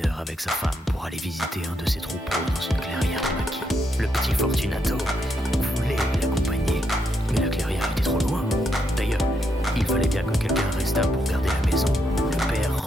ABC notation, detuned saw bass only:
X:1
M:4/4
L:1/16
Q:"Swing 16ths" 1/4=131
K:C
V:1 name="Detuned saw bass" clef=bass
z16 | z16 | C,,3 C,,3 C,,3 G,,,2 A,,,2 C,,3 | C,,3 C,,3 C,,3 G,,,2 A,,,2 A,,,3 |
A,,,3 A,,,3 A,,,3 A,,2 G,,,2 A,,,3 | A,,,3 A,,,3 A,,,3 A,,2 G,,,2 A,,,3 | C,,3 C,,3 C,,3 G,,,2 A,,,2 C,,3 |]